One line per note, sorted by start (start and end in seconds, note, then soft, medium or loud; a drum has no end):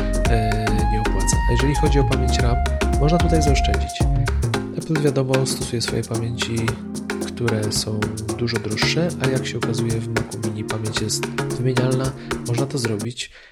0.00 0.56 F1 loud
0.00 0.23 G#3 medium
0.00 0.24 C4 medium
0.00 0.24 D#4 medium
0.00 0.24 G4 loud
0.00 0.27 D#5 medium
0.14 low bongo medium
0.14 shaker medium
0.25 0.70 F5 loud
0.25 finger snap medium
0.25 kick loud
0.25 cross-stick medium
0.25 low conga medium
0.25 shaker medium
0.52 finger snap medium
0.52 cross-stick medium
0.52 low bongo soft
0.52 shaker medium
0.67 0.77 F1 medium
0.67 1.03 G3 medium
0.67 1.03 G#3 medium
0.67 1.03 C4 medium
0.67 1.03 D#4 medium
0.67 1.08 G#5 loud
0.67 finger snap medium
0.67 cross-stick loud
0.67 shaker medium
0.79 kick medium
0.79 high bongo medium
0.79 shaker medium
1.05 1.28 F1 medium
1.05 1.30 G#3 medium
1.05 1.31 C4 medium
1.05 1.31 D#4 medium
1.05 1.31 G4 medium
1.05 1.77 A#5 loud
1.05 finger snap medium
1.05 cross-stick loud
1.05 high bongo medium
1.05 shaker soft
1.20 low bongo medium
1.20 shaker medium
1.33 1.68 A#1 loud
1.33 kick loud
1.33 low conga medium
1.33 shaker medium
1.59 finger snap medium
1.59 cross-stick medium
1.59 low bongo medium
1.59 low conga medium
1.59 shaker medium
1.75 1.84 G#1 medium
1.75 2.15 G#5 loud
1.75 shaker medium
1.86 2.08 G#1 medium
1.86 kick medium
1.86 high bongo medium
1.86 shaker medium
2.01 mid tom loud
2.12 2.35 C#2 loud
2.12 2.38 G#3 medium
2.12 2.38 C4 medium
2.12 2.38 D#4 medium
2.12 2.38 F4 loud
2.12 2.69 F5 loud
2.12 finger snap medium
2.12 cross-stick loud
2.12 shaker medium
2.28 low bongo medium
2.28 shaker medium
2.39 2.75 C#2 loud
2.39 finger snap medium
2.39 kick loud
2.39 cross-stick medium
2.39 low conga medium
2.39 shaker medium
2.66 2.84 D#5 medium
2.66 finger snap medium
2.66 cross-stick medium
2.66 low bongo soft
2.66 shaker medium
2.81 2.91 C2 loud
2.81 3.17 G#3 medium
2.81 3.17 C4 medium
2.81 3.17 D#4 medium
2.81 3.17 F4 medium
2.81 4.27 F5 loud
2.81 finger snap medium
2.81 cross-stick loud
2.81 shaker medium
2.93 kick medium
2.93 high bongo medium
2.93 shaker medium
3.19 3.42 D#2 loud
3.19 3.45 G#3 medium
3.19 3.45 C4 medium
3.19 3.45 D#4 medium
3.19 3.45 F4 medium
3.19 finger snap medium
3.19 kick medium
3.19 cross-stick medium
3.19 high bongo medium
3.19 shaker soft
3.35 low bongo medium
3.35 shaker medium
3.47 3.82 C#2 loud
3.47 kick loud
3.47 low conga medium
3.47 shaker medium
3.74 finger snap medium
3.74 cross-stick medium
3.74 low bongo medium
3.74 low conga medium
3.74 shaker medium
3.89 shaker medium
4.00 4.23 C#3 loud
4.00 kick medium
4.00 high bongo medium
4.00 shaker medium
4.16 mid tom medium
4.26 4.40 C#2 medium
4.26 finger snap medium
4.26 cross-stick loud
4.26 shaker medium
4.43 mid tom medium
4.43 low bongo medium
4.43 shaker medium
4.54 8.79 F2 medium
4.54 8.79 F3 medium
4.54 4.92 G#3 medium
4.54 8.79 G#3 medium
4.54 4.92 C4 medium
4.54 6.66 C4 medium
4.54 4.93 F4 medium
4.54 4.93 G4 loud
4.54 8.79 G4 medium
4.54 finger snap medium
4.54 cross-stick medium
4.54 low conga medium
4.54 shaker medium
4.80 low bongo soft
4.80 shaker soft
4.95 5.31 G#3 medium
4.95 5.31 C4 medium
4.95 5.32 F4 medium
4.95 5.32 G4 medium
4.95 finger snap medium
4.95 cross-stick loud
4.95 shaker medium
5.07 high bongo medium
5.07 shaker medium
5.33 5.59 G#3 medium
5.33 5.59 C4 medium
5.33 5.59 F4 medium
5.33 5.59 G4 medium
5.33 finger snap medium
5.33 cross-stick medium
5.33 high bongo medium
5.33 shaker soft
5.49 low bongo medium
5.49 shaker medium
5.61 low conga medium
5.61 shaker medium
5.88 finger snap medium
5.88 cross-stick medium
5.88 high bongo soft
5.88 low bongo medium
5.88 low conga medium
5.88 shaker medium
6.03 shaker medium
6.15 high bongo medium
6.15 shaker medium
6.40 finger snap medium
6.40 cross-stick medium
6.40 shaker medium
6.57 low bongo medium
6.57 shaker medium
6.68 13.05 A#3 medium
6.68 finger snap medium
6.68 cross-stick medium
6.68 low conga medium
6.68 shaker medium
6.95 low bongo soft
6.95 shaker soft
7.10 7.46 G#3 medium
7.10 7.46 C4 medium
7.10 7.46 F4 medium
7.10 7.46 G4 medium
7.10 finger snap medium
7.10 cross-stick medium
7.10 shaker medium
7.21 high bongo medium
7.21 shaker medium
7.48 7.73 G#3 medium
7.48 7.73 C4 medium
7.48 7.74 F4 medium
7.48 7.74 G4 medium
7.48 finger snap medium
7.48 cross-stick medium
7.48 high bongo medium
7.48 shaker soft
7.63 low bongo medium
7.63 shaker medium
7.75 low conga medium
7.75 shaker medium
8.02 finger snap medium
8.02 cross-stick medium
8.02 high bongo soft
8.02 low bongo medium
8.02 low conga medium
8.02 shaker medium
8.18 shaker medium
8.29 high bongo medium
8.29 shaker medium
8.55 finger snap medium
8.55 cross-stick medium
8.55 shaker medium
8.71 low bongo medium
8.71 shaker medium
8.82 13.05 C#2 medium
8.82 9.21 C#3 medium
8.82 13.05 C#3 medium
8.82 9.21 A#3 medium
8.82 13.05 D#4 medium
8.82 9.21 D#4 medium
8.82 13.05 F4 medium
8.82 9.21 F4 medium
8.82 9.21 G#4 loud
8.82 finger snap medium
8.82 cross-stick medium
8.82 low conga medium
8.82 shaker medium
9.09 low bongo soft
9.09 shaker soft
9.24 9.60 C#3 medium
9.24 9.60 A#3 medium
9.24 9.60 D#4 medium
9.24 9.60 F4 medium
9.24 9.60 G#4 medium
9.24 finger snap medium
9.24 cross-stick loud
9.24 shaker medium
9.36 high bongo medium
9.36 shaker medium
9.62 9.88 C#3 medium
9.62 9.88 A#3 medium
9.62 9.88 D#4 medium
9.62 9.88 F4 medium
9.62 9.88 G#4 medium
9.62 finger snap medium
9.62 cross-stick medium
9.62 high bongo medium
9.62 shaker soft
9.77 low bongo medium
9.77 shaker medium
9.90 low conga medium
9.90 shaker medium
10.17 finger snap medium
10.17 cross-stick medium
10.17 high bongo soft
10.17 low bongo medium
10.17 low conga medium
10.17 shaker medium
10.32 shaker medium
10.43 high bongo medium
10.43 shaker medium
10.69 finger snap medium
10.69 cross-stick medium
10.69 shaker medium
10.85 low bongo medium
10.85 shaker medium
10.97 finger snap medium
10.97 cross-stick medium
10.97 low conga medium
10.97 shaker medium
11.23 finger snap medium
11.23 cross-stick medium
11.23 low bongo soft
11.23 shaker soft
11.38 11.74 C#3 medium
11.38 11.74 A#3 medium
11.38 11.74 D#4 medium
11.38 11.74 F4 medium
11.38 11.75 G#4 medium
11.38 finger snap medium
11.38 cross-stick medium
11.38 shaker medium
11.50 high bongo medium
11.50 shaker medium
11.76 12.02 C#3 medium
11.76 12.02 A#3 medium
11.76 12.02 D#4 medium
11.76 12.02 F4 medium
11.76 12.02 G#4 medium
11.76 finger snap medium
11.76 cross-stick medium
11.76 high bongo medium
11.76 shaker soft
11.92 low bongo medium
11.92 shaker medium
12.04 low conga medium
12.04 shaker medium
12.31 finger snap medium
12.31 cross-stick medium
12.31 high bongo soft
12.31 low bongo medium
12.31 low conga medium
12.31 shaker medium
12.46 shaker medium
12.58 high bongo medium
12.58 shaker medium
12.83 finger snap medium
12.83 cross-stick medium
12.83 shaker medium
13.00 low bongo medium
13.00 shaker medium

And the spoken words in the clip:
e, nie opłaca. A jeżeli chodzi o pamięć RAM, można tutaj zaoszczędzić. Apple wiadomo stosuje swoje pamięci, które są dużo droższe, a jak się okazuje w Macu Mini pamięć jest wymienialna, można to zrobić.